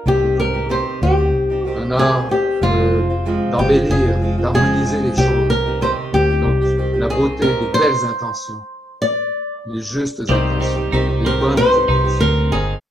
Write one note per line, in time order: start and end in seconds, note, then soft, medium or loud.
0.06 0.82 C2 medium
0.06 0.54 C3 medium
0.06 0.54 D#3 medium
0.06 0.54 C4 medium
0.06 0.53 D#4 medium
0.06 0.52 G4 medium
0.06 0.39 G4 medium
0.40 0.71 A#4 medium
0.53 0.69 C4 soft
0.53 0.69 D#4 soft
0.53 0.69 G4 soft
0.69 1.01 C3 medium
0.69 1.00 D#3 medium
0.69 1.01 C4 medium
0.69 1.02 D#4 medium
0.69 1.02 G4 medium
0.69 1.00 C5 medium
1.02 1.34 D2 medium
1.02 1.18 D#3 soft
1.02 1.18 C4 soft
1.02 1.17 D#4 medium
1.02 1.68 G4 medium
1.02 1.16 G4 medium
1.17 1.51 C4 soft
1.17 1.50 D#4 soft
1.17 1.49 G4 soft
1.34 2.58 C2 loud
1.50 1.65 C4 soft
1.50 1.66 D#4 soft
1.50 1.66 G4 soft
1.65 1.97 D#3 soft
1.65 1.97 C4 soft
1.65 1.97 D#4 soft
1.65 1.94 F4 medium
1.65 1.99 G4 medium
1.97 2.29 C3 medium
1.97 2.28 D#3 medium
1.97 2.29 C4 medium
1.97 2.30 D#4 medium
1.97 2.31 G#4 medium
2.29 2.61 D#3 soft
2.29 2.62 C4 soft
2.29 2.62 D#4 medium
2.29 2.62 G4 medium
2.29 2.63 G4 medium
2.61 3.37 F1 medium
2.61 3.09 F2 medium
2.61 3.10 C3 medium
2.61 3.10 F3 medium
2.61 3.10 G#3 medium
2.61 3.09 C4 medium
2.61 3.08 F4 medium
2.61 3.61 F4 medium
3.09 3.25 F3 soft
3.09 3.25 G#3 soft
3.09 3.26 C4 soft
3.09 3.25 F4 soft
3.25 3.57 F2 medium
3.25 3.58 C3 medium
3.25 3.56 F3 medium
3.25 3.57 G#3 medium
3.25 3.57 C4 medium
3.25 3.58 F4 medium
3.57 3.87 G1 medium
3.57 3.73 F3 medium
3.57 3.73 G#3 medium
3.57 3.73 C4 medium
3.57 3.72 F4 medium
3.57 3.67 G4 medium
3.73 4.06 F3 soft
3.73 4.06 G#3 soft
3.73 4.05 C4 soft
3.73 4.05 F4 soft
3.90 5.13 F1 medium
3.90 4.50 G#4 medium
4.06 4.20 F3 soft
4.06 4.21 G#3 soft
4.06 4.22 C4 soft
4.06 4.22 F4 soft
4.22 4.37 F3 soft
4.22 4.38 G#3 medium
4.22 4.37 C4 soft
4.22 4.36 F4 medium
4.37 4.53 F3 soft
4.37 4.53 G#3 soft
4.37 4.54 C4 soft
4.37 4.53 F4 soft
4.54 4.86 F2 medium
4.54 4.86 C3 medium
4.54 4.84 F3 medium
4.54 4.85 G#3 medium
4.54 4.86 C4 medium
4.54 4.86 F4 medium
4.54 5.17 G#4 medium
4.85 5.17 F3 medium
4.85 5.18 G#3 medium
4.85 5.17 C4 medium
4.85 5.18 F4 medium
5.17 5.93 C2 medium
5.17 5.66 C3 medium
5.17 5.66 D#3 medium
5.17 5.66 C4 medium
5.17 5.66 D#4 medium
5.17 5.50 G4 medium
5.17 5.65 G4 medium
5.50 5.82 A#4 medium
5.66 5.81 C4 soft
5.66 5.81 D#4 soft
5.66 5.82 G4 soft
5.81 6.13 C3 medium
5.81 6.12 D#3 medium
5.81 6.13 C4 medium
5.81 6.14 D#4 medium
5.81 6.14 G4 medium
5.81 5.91 C5 medium
6.13 6.43 D2 medium
6.13 6.29 D#3 medium
6.13 6.30 C4 soft
6.13 6.30 D#4 medium
6.13 7.10 G4 medium
6.13 6.28 G4 medium
6.30 6.63 C4 soft
6.30 6.62 D#4 soft
6.30 6.60 G4 soft
6.46 7.69 C2 loud
6.62 6.77 C4 soft
6.62 6.78 D#4 soft
6.62 6.77 G4 soft
6.77 6.93 D#3 soft
6.77 6.94 C4 soft
6.77 6.94 D#4 soft
6.77 6.92 G4 medium
6.93 7.09 C4 soft
6.93 7.09 D#4 soft
6.93 7.09 G4 soft
7.09 7.41 C3 medium
7.09 7.41 D#3 medium
7.09 7.41 C4 medium
7.09 7.42 D#4 medium
7.09 7.39 G#4 medium
7.42 7.74 D#3 soft
7.42 7.74 C4 medium
7.42 7.74 D#4 medium
7.42 7.75 G4 medium
7.42 7.71 A#4 medium
7.74 9.01 C5 medium
9.02 9.93 D5 medium
10.29 10.89 C2 medium
10.29 10.61 C3 medium
10.29 10.59 D#3 medium
10.29 10.60 G3 medium
10.29 12.80 C4 medium
10.29 10.59 C4 medium
10.29 12.80 D#4 medium
10.29 10.60 D#4 medium
10.29 10.61 G4 medium
10.29 12.80 C5 medium
10.60 10.76 D#3 medium
10.60 11.57 G3 soft
10.60 10.77 C4 medium
10.60 10.76 D#4 medium
10.60 10.75 G4 medium
10.76 10.92 C4 soft
10.76 10.92 D#4 soft
10.76 10.92 G4 soft
10.92 11.85 C2 medium
10.92 11.09 C3 medium
10.92 11.09 D#3 medium
10.92 11.09 C4 medium
10.92 11.08 D#4 medium
10.92 11.07 G4 medium
11.08 11.24 C4 soft
11.08 11.24 D#4 soft
11.08 11.24 G4 soft
11.24 11.40 D#3 medium
11.24 11.41 C4 medium
11.24 11.40 D#4 medium
11.24 11.39 G4 medium
11.24 11.57 A#4 medium
11.40 11.55 C4 soft
11.40 11.56 D#4 soft
11.40 11.56 G4 medium
11.56 11.72 C3 medium
11.56 11.72 D#3 medium
11.56 11.73 C4 medium
11.56 11.73 D#4 medium
11.56 11.71 G4 medium
11.56 12.20 C5 loud
11.72 11.88 C4 soft
11.72 11.89 D#4 soft
11.72 11.88 G4 soft
11.88 12.18 C2 medium
11.88 12.05 D#3 soft
11.88 12.05 C4 medium
11.88 12.04 D#4 medium
11.88 12.03 G4 medium
12.04 12.52 C4 soft
12.04 12.52 D#4 soft
12.04 12.52 G4 medium
12.20 12.50 D2 medium
12.20 12.80 C4 soft
12.20 12.54 A#4 medium
12.52 12.80 G1 medium
12.52 12.80 D#3 soft
12.52 12.80 C4 medium
12.52 12.80 D#4 medium
12.52 12.80 G#4 medium